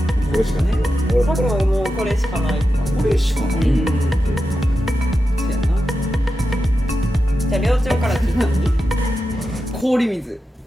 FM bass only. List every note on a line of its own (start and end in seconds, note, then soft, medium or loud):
0.00 0.33 D#2 medium
0.34 0.81 D#1 medium
0.85 1.05 C#2 medium
1.10 2.07 G#1 loud
2.36 2.70 G#1 medium
2.74 2.84 F#1 loud
2.86 3.07 F#1 medium
3.11 3.84 G#1 loud
3.87 4.84 D#2 medium
4.88 5.09 B1 medium
5.13 6.10 G#1 loud
6.39 6.74 G#1 medium
6.78 6.87 F#1 loud
6.89 7.10 F#1 medium
7.15 7.87 G#1 loud
7.90 8.40 D#2 medium
8.41 8.88 C#2 medium
8.91 9.12 G#1 loud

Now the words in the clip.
うこれしかないわ。俺もこれ。さっきももうこれしかない。ってこれしかないもんだって。そやな。じゃあ寮長から聞いていい？氷水。